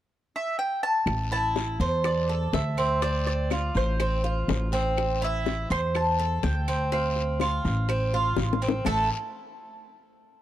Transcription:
0.36 mandolin E5
0.59 mandolin G5
0.83 mandolin A5
1.06 upright bass A1, high bongo, long guiro, claves
1.32 cuban tres E4, mandolin A5
1.56 high bongo, short guiro
1.80 upright bass E2, cuban tres C5, short guiro
2.04 mandolin D5, high bongo, long guiro, claves
2.29 cuban tres A4
2.53 upright bass D2, mandolin E5, high bongo, low bongo, short guiro
2.77 cuban tres C4, short guiro, claves
3.02 cuban tres C4, mandolin D5, high bongo, long guiro
3.27 mandolin D5, high bongo
3.50 cuban tres F4, high bongo, short guiro, claves
3.75 upright bass A1, mandolin C5, high bongo, short guiro
4.00 cuban tres C4, high bongo, long guiro, claves
4.24 cuban tres F4, high bongo
4.48 upright bass A1, high bongo, low bongo, short guiro
4.72 cuban tres C4, short guiro
4.97 high bongo, long guiro, claves
5.22 cuban tres E4, mandolin E5
5.46 high bongo, short guiro
5.70 upright bass E2, cuban tres C5, mandolin C6, short guiro
5.94 mandolin A5, high bongo, long guiro, claves
6.19 cuban tres A4
6.43 upright bass D2, mandolin G5, high bongo, low bongo, short guiro
6.68 cuban tres C4, short guiro, claves
6.92 cuban tres C4, mandolin F5, high bongo, long guiro
7.16 high bongo
7.40 cuban tres F4, high bongo, short guiro, claves
7.65 upright bass A1, high bongo, short guiro
7.89 cuban tres C4, high bongo, long guiro, claves
8.13 cuban tres F4, high bongo
8.37 upright bass A1, high bongo, short guiro
8.53 low bongo
8.62 cuban tres C4, short guiro
8.69 low bongo
8.85 upright bass A1, cuban tres A3 E4 A4, mandolin A5, low bongo, long guiro, claves

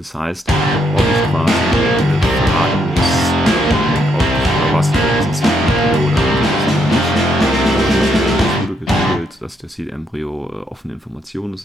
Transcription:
0.48 picked electric bass G1, overdriven electric guitar G2 D3 G3, kick, crash
0.73 picked electric bass G1, overdriven electric guitar G2 D3
0.98 picked electric bass A#1, overdriven electric guitar A#2 F3 A#3, kick, crash
1.23 picked electric bass G1, overdriven electric guitar G2 D3
1.47 picked electric bass F1, overdriven electric guitar F2 C3 F3, snare, crash
1.71 picked electric bass A#1, overdriven electric guitar A#2 F3 A#3, kick
1.96 picked electric bass G1, overdriven electric guitar G2 D3, crash
2.22 picked electric bass C2, overdriven electric guitar C3 G3 C4, kick
2.46 picked electric bass G1, overdriven electric guitar G2 D3 G3, kick, crash
2.71 picked electric bass G1, overdriven electric guitar G2 D3
2.96 picked electric bass F1, overdriven electric guitar F2 C3 F3, kick, crash
3.45 picked electric bass A#1, overdriven electric guitar A#2 F3 A#3, snare, crash
3.71 picked electric bass G1, overdriven electric guitar G2 D3 G3, kick
3.94 picked electric bass G1, overdriven electric guitar G2 D3, crash
4.19 picked electric bass C2, overdriven electric guitar C3 G3 C4, kick, snare
4.43 picked electric bass G1, overdriven electric guitar G2 D3 G3, kick, crash
4.69 picked electric bass G1, overdriven electric guitar G2 D3
4.94 picked electric bass A#1, overdriven electric guitar A#2 F3 A#3, kick, crash
5.18 picked electric bass G1, overdriven electric guitar G2 D3
5.43 picked electric bass F1, overdriven electric guitar F2 C3 F3, snare, crash
5.66 picked electric bass A#1, overdriven electric guitar A#2 F3 A#3, kick
5.91 picked electric bass G1, overdriven electric guitar G2 D3, crash
6.15 picked electric bass C2, overdriven electric guitar C3 G3 C4, kick, snare
6.40 picked electric bass G1, overdriven electric guitar G2 D3 G3, snare
6.65 picked electric bass G1, overdriven electric guitar G2 D3, snare
6.90 picked electric bass F1, overdriven electric guitar F2 C3 F3, snare
7.15 snare
7.39 picked electric bass C2, overdriven electric guitar C3 G3 C4, snare
7.53 snare
7.65 snare
7.77 snare
7.89 snare
8.02 snare
8.14 snare
8.26 snare
8.38 picked electric bass G1, overdriven electric guitar G2 D3 G3, kick, snare
8.88 picked electric bass G1, overdriven electric guitar G2 D3 G3, kick, crash

